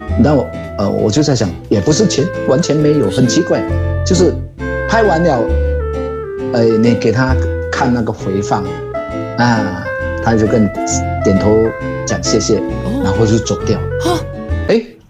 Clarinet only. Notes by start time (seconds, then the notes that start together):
0.11 E5
1.75 D5
2.19 C5
2.63 A4
3.09 B4
3.25 C5
3.54 E5
3.70 D5
4.60 C5
5.36 B4
5.80 A4
6.24 G4
6.70 A4
6.85 B4
7.14 C5
7.30 B4
8.21 G#4
8.94 E5
9.39 D5
9.85 C5
10.30 D5
10.46 E5
10.76 F5
11.21 E5
11.65 C5
12.09 D5
12.25 E5
12.54 C#5
13.00 B4
13.44 G#4
13.60 A4
13.90 B4
14.20 C#5
14.51 D5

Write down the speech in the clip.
那我，呃，我就在想，也不是钱，完全没有，很奇怪，就是拍完了，呃，你给他看那个回放，啊，他就跟点头。讲谢谢，然后就走掉了。哈，哎，